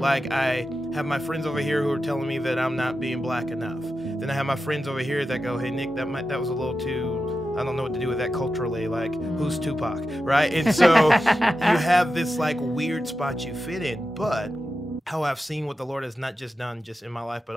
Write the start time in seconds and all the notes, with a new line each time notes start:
Already playing: B2 G#3 B3 E4 F#4
0.03 E4
0.25 G#1 E4
0.46 E4
0.69 B3
0.90 E4
1.10 E3
1.33 E4
1.53 G#2
1.73 E4
1.93 E3
2.16 E4
2.36 F#4
2.57 E4
2.78 G#1
2.99 B3
3.19 E3
3.42 E4
3.63 E3
3.84 E4
4.04 G#2
4.25 E4
4.47 E3
4.68 E4
4.90 F#4
5.10 E4
5.29 A1 C#4
5.53 F#4
5.73 A3
5.94 F#4
6.16 E3 F#4
6.37 F#4
6.60 E2 A4
6.81 F#4
7.03 E3
7.23 F#4
7.44 G#4
7.66 F#4
7.87 A1 F#4
8.10 A3
8.33 E3
8.54 F#4
8.74 E3 E4
8.96 F#4
9.19 E2 D#4
9.41 F#4
9.62 E3
9.86 F#4
10.07 C#4 G#4
10.31 F#4
10.55 B1 B3
10.77 B3
11.00 G#3
11.24 B3
11.49 E3
11.70 B3
11.93 B2
12.16 B3
12.39 E3
12.61 B3
12.84 C#4
13.06 B3
13.29 B1
13.51 B3
13.75 F#3
13.97 B3
14.21 D#3
14.43 B3
14.65 F#2
14.89 B3